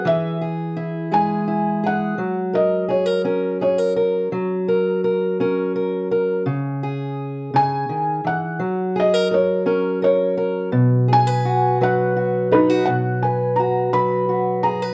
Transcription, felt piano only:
X:1
M:6/8
L:1/8
Q:3/8=56
K:B
V:1 name="Felt piano"
e z2 g2 f- | f d c2 c2 | z6 | z3 g2 f- |
f d c2 c2 | z g2 f2 [DB] | f g a b2 a |]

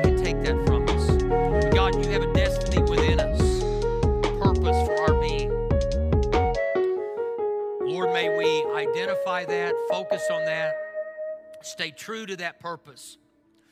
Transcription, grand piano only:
X:1
M:4/4
L:1/8
Q:1/4=143
K:Ebm
V:1 name="Grand piano"
G A B A2 G B A | B A B d2 A B e | G A B A2 G B A | B A B d2 A B d |
G A B A2 G B A | B A B d2 A B e | e6 z2 | z8 |]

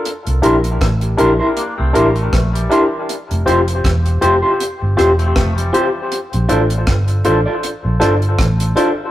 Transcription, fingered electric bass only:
X:1
M:4/4
L:1/16
Q:"Swing 16ths" 1/4=79
K:F
V:1 name="Fingered electric bass" clef=bass
z C,, B,,,2 A,,,2 B,,, z2 C,, A,,,2 B,,,2 z2 | z F,,, F,,,2 E,,,2 F,,, z2 G,,, E,,,2 F,,,2 z2 | z B,,, A,,,2 G,,,2 A,,, z2 B,,, G,,,2 A,,,2 z2 |]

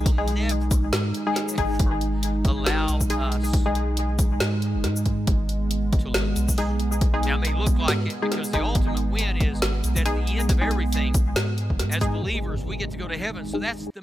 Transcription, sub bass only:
X:1
M:4/4
L:1/16
Q:"Swing 16ths" 1/4=138
K:G#m
V:1 name="Sub bass" clef=bass
B,,,8 G,,2 z4 G,,,2 | G,,,8 G,,,2 B,,,6- | B,,,8 G,,3 F,,, G,,4 | G,,,8 G,,,2 B,,,6- |
B,,,8 G,,2 z4 G,,,2 | G,,,8 G,,,2 B,,,6- | B,,,8 G,,3 F,,, G,,4 | z16 |]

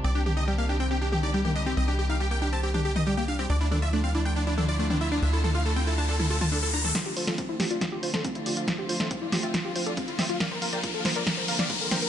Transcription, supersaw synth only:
X:1
M:4/4
L:1/16
Q:1/4=139
K:F
V:1 name="Supersaw synth"
d G G _e G f G g G G G d G G e G | _e G G f G g G a G G G e G G f G | d D D e D f D g D D D d D D e D | e A A f A g A a A A A a A A b A |
[Ac] F F [Fd] F [ce] F [df] F F F [Ac] F F [Fd] F | [Fd] F F [ce] F [df] F [eg] F F F [Fd] F F [ce] F | [df] B B [Bg] B [fa] B [db] B B B [df] B B [Bg] B |]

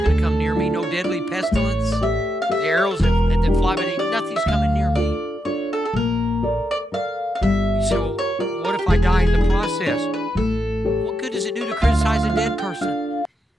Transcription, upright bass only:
X:1
M:3/4
L:1/8
Q:"Swing" 1/4=122
K:Dm
V:1 name="Upright bass" clef=bass
D,,4 z2 | A,,,4 z2 | E,,,4 z2 | D,,4 z2 |
B,,,4 z2 | G,,,4 z2 | E,,,4 z2 | A,,,4 z2 |
D,,4 z2 |]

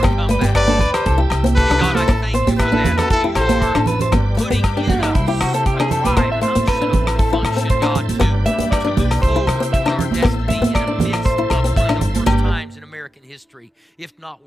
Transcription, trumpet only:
X:1
M:4/4
L:1/16
Q:"Swing 16ths" 1/4=118
K:G
V:1 name="Trumpet"
z4 d3 c2 z3 B3 A- | A z3 B3 A A2 c4 z2 | z16 | z16 |
z16 | z16 | z16 |]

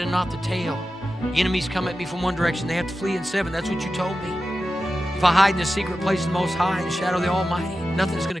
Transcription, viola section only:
X:1
M:6/8
L:1/8
Q:3/8=101
K:Glyd
V:1 name="Viola section" clef=bass
C B, C C z C | B, A, B, B, z B, | B, A, B, B, z B, | [K:D] [D,A,] F, [D,A,] F, [D,A,] F, |
[D,A,] F, [D,A,] F, [D,A,] F, | G, E, G, E, G, E, | G, E, G, E, G, E, |]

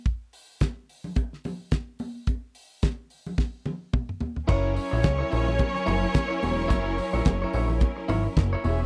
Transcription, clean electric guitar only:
X:1
M:4/4
L:1/16
Q:"Swing 16ths" 1/4=108
K:F#mix
V:1 name="Clean electric guitar"
z16 | z16 | [EAc]2 z [EAc] z [EAc] [EAc] z3 [EAc] z2 [EAc] z2 | [EAc]2 z [EAc] z [EAc] [EAc] z3 [EAc] z2 [EAc] [EGc] z |]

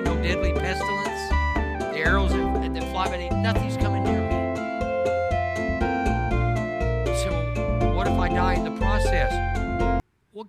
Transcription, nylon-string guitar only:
X:1
M:4/4
L:1/8
Q:1/4=120
K:F
V:1 name="Nylon-string guitar"
[D,G,=B,G] [G,B,G] [D,G,B,G]2 z2 [D,G,B,G] [G,B,G] | [C,E,G,CE] [E,G,CE] [E,G,CE]2 z2 [E,G,CE] [E,G,CE] | [C,E,A,CF] [E,A,CF] [A,CF]2 z2 [E,A,CF] [E,A,CF] | [F,A,DF] [A,DF] [F,A,DF]2 z2 [F,A,DF] [A,DF] |
[C,E,A,CF] [E,A,CF] [A,CF]2 z2 [E,A,CF] [E,A,CF] |]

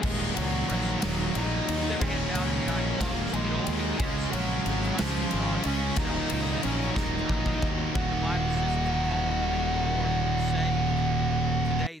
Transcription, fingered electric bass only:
X:1
M:6/8
L:1/8
Q:3/8=61
K:Ebm
V:1 name="Fingered electric bass" clef=bass
E,,, D,, B,,, E,,, B,,, E,, | E,,, D,, B,,, E,,, B,,, E,, | D,, B,,, A,,, D,, A,,, D,, | E,,, D,, B,,, E,,, B,,, E,, |
E,,,6- | E,,,6 |]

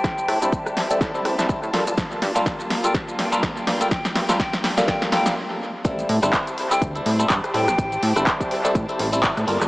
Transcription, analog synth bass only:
X:1
M:4/4
L:1/16
Q:"Swing 16ths" 1/4=124
K:Aphr
V:1 name="Analog synth bass" clef=bass
A,,,2 A,, G,,, z4 A,, z A,,,3 A,, G,,, G,,, | G,,,2 G,, F,,, z4 C,,2 G,,2 F,, z G,, G,,, | G,,,2 G,, F,,, z4 G,, z G,,,2 z4 | A,,,2 A,, G,,, z4 D,,2 A,,2 G,, z A,, A,,, |
A,,,2 A,, G,,, z4 A,, z A,,,3 A,, G,,, G,,, |]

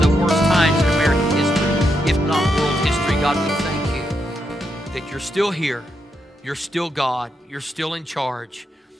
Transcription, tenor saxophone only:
X:1
M:4/4
L:1/16
Q:1/4=118
K:Gdor
V:1 name="Tenor saxophone"
z2 E4 D2 B,2 D4 z2 | z2 G4 F2 D2 E D3 B,2- | B,3 B, D2 F4 E D3 B,2 | C4 z2 D8 z2 |]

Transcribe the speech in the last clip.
the worst times in American history, if not world history. God, we thank you that you're still here, you're still God, you're still in charge.